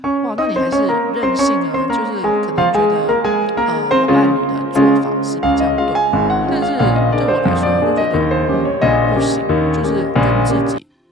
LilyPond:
<<
  \new Staff \with { instrumentName = "Grand piano" } { \time 2/4 \key des \major \tempo 4 = 89 <des' des'' des'''>8 <ees' ees'' ees'''>16 <c' c'' c'''>16 <des' des'' des'''>16 <bes bes' bes''>8 <c' c'' c'''>16 | <des' des'' des'''>8 <c' c'' c'''>16 <bes bes' bes''>8 <aes aes' aes''>8 <f f' f''>16 | <aes aes' aes''>8 <bes bes' bes''>16 <aes aes' aes''>8 <bes bes' bes''>8 <c' c'' c'''>16 | <des aes des' f'>8 r8 <des aes des' f'>8 r8 |
f''16 ees''16 f''16 aes''8 ges''8 f''16 | f''16 ees''16 d''16 c''8 d''8 ees''16~ | ees''16 c''8 des''16 ees''4~ | ees''2 | }
  \new Staff \with { instrumentName = "Grand piano" } { \time 2/4 \key des \major r2 | r2 | r2 | r2 |
<des, des>8 <aes des' f'>8 <aes,, aes,>8 <aes des' f'>8 | <bes,, bes,>8 <bes d' aes'>8 <f, f>8 <bes d' aes'>8 | <ees, ees>8 <bes des' g'>8 <bes,, bes,>8 <bes des' g'>8 | <ees, ees>8 <bes des' g'>8 <bes,, bes,>8 <bes des' g'>8 | }
>>